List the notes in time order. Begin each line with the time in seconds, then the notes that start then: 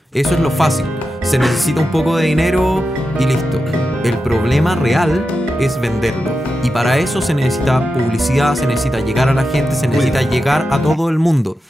0.24 C2 C3 D#3 A#3 C4 D#4 G4 D#5, high bongo
0.44 G2, high bongo
0.63 C3 D#3 A#3 C4 D#4 G4 D#5, high bongo, claves
0.82 G2 G#3 C5, high bongo
1.01 F2, muted steel-string acoustic guitar stroke, high bongo
1.21 F2 G#3 C4 F4 G#4 C5, high bongo, claves
1.40 F2 C3 D#3 G#3 C4 F4, high bongo, low bongo
1.60 F3 G#3 C4 F4 F5
1.79 G2 G3 B3 F4, high bongo, claves
1.98 D2 B3 B4 D5, high bongo
2.18 G3 B3 F4, high bongo
2.37 D2 D#3 D#4 D#5, high bongo, claves
2.56 C2, muted steel-string acoustic guitar stroke, high bongo
2.76 C2 G3 A#3 C4 G4 A#4, high bongo
2.95 C2 C3 D#3 A#3 C4 G4, high bongo, low bongo, claves
3.15 D#3 A#3 C4 D#4 G4 D#5
3.34 C2 C3 D#3 A#3 C4 D#4 G4 D#5, high bongo
3.53 G2, high bongo
3.73 C3 D#3 A#3 C4 D#4 G4 D#5, high bongo, claves
3.93 G2 G#3 C5, high bongo
4.12 F2, muted steel-string acoustic guitar stroke, high bongo
4.31 F2 G#3 C4 F4 G#4 C5, high bongo, claves
4.50 F2 C3 D#3 G#3 C4 F4, high bongo, low bongo
4.70 F3 G#3 C4 F4 F5
4.90 G2 G3 B3 F4, high bongo, claves
5.09 D2 B3 B4 D5
5.28 G3 B3 F4, high bongo
5.48 D2 D#3 D#4 D#5, high bongo, claves
5.67 C2, muted steel-string acoustic guitar stroke
5.86 C2 G3 A#3 C4 G4 A#4
6.06 D2 C3 D#3 A#3 C4 G4, claves
6.25 C2 D#3 A#3 C4 D#4 G4 D#5, low bongo
6.45 C2 C3 D#3 A#3 C4 D#4 G4 D#5, high bongo
6.64 G2, high bongo
6.83 C3 D#3 A#3 C4 D#4 G4 D#5, high bongo, claves
7.03 G2 G#3 C5, high bongo
7.22 F2, muted steel-string acoustic guitar stroke, high bongo
7.41 F2 G#3 C4 F4 G#4 C5, high bongo, claves
7.60 D2 C3 D#3 G#3 C4 F4, high bongo, low bongo
7.80 F3 G#3 C4 F4 F5
7.99 G2 G3 B3 F4, high bongo, claves
8.18 D2 B3 B4 D5, high bongo
8.38 G3 B3 F4, high bongo
8.57 D2 D#3 D#4 D#5, high bongo, claves
8.77 C2, muted steel-string acoustic guitar stroke, high bongo
8.96 C2 G3 A#3 C4 G4 A#4, high bongo
9.15 C2 C3 D#3 A#3 C4 G4, high bongo, low bongo, claves
9.35 D#3 A#3 C4 D#4 G4 D#5
9.54 C2 C3 D#3 A#3 C4 D#4 G4 D#5, high bongo
9.73 G2, high bongo
9.93 C3 D#3 A#3 C4 D#4 G4 D#5, high bongo, claves
10.12 G2 G#3 C5, high bongo
10.31 F2, muted steel-string acoustic guitar stroke, high bongo
10.51 F2 G#3 C4 F4 G#4 C5, high bongo, claves
10.70 F2 C3 D#3 G#3 C4, high bongo, low bongo
10.74 F4
10.90 F3 F4 F5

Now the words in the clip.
Eso es lo fácil. Se necesita un poco de dinero y listo. El problema real es venderlo. Y para eso se necesita publicidad, se necesita llegar a la gente, se necesita Ruido. llegar a todo el mundo.